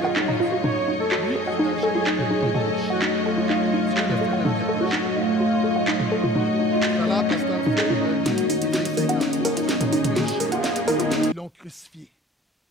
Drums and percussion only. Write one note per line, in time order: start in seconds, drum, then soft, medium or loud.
0.16 clap loud
0.28 mid tom medium
0.64 mid tom medium
1.12 clap loud
2.07 clap loud
2.19 mid tom medium
2.43 mid tom medium
2.54 mid tom medium
3.02 clap loud
3.50 clap medium
3.97 clap loud
4.09 mid tom medium
4.45 mid tom medium
4.92 clap loud
5.88 clap loud
6.00 mid tom medium
6.24 mid tom medium
6.35 mid tom medium
6.83 clap loud
7.31 clap medium
7.66 mid tom medium
7.78 clap loud
7.90 mid tom medium
8.26 snare soft
8.26 closed hi-hat medium
8.26 mid tom medium
8.38 closed hi-hat medium
8.50 open hi-hat loud
8.62 closed hi-hat medium
8.73 snare soft
8.73 closed hi-hat medium
8.85 closed hi-hat medium
8.97 open hi-hat medium
9.09 closed hi-hat medium
9.21 snare soft
9.21 closed hi-hat medium
9.33 closed hi-hat medium
9.45 open hi-hat loud
9.57 closed hi-hat medium
9.69 snare medium
9.69 closed hi-hat medium
9.81 closed hi-hat medium
9.81 mid tom medium
9.93 open hi-hat medium
10.04 closed hi-hat medium
10.04 mid tom medium
10.16 snare medium
10.16 closed hi-hat medium
10.16 mid tom medium
10.28 closed hi-hat medium
10.40 open hi-hat loud
10.52 closed hi-hat medium
10.64 snare medium
10.64 closed hi-hat medium
10.76 closed hi-hat medium
10.88 open hi-hat medium
11.00 closed hi-hat medium
11.12 snare medium
11.12 closed hi-hat medium
11.23 closed hi-hat medium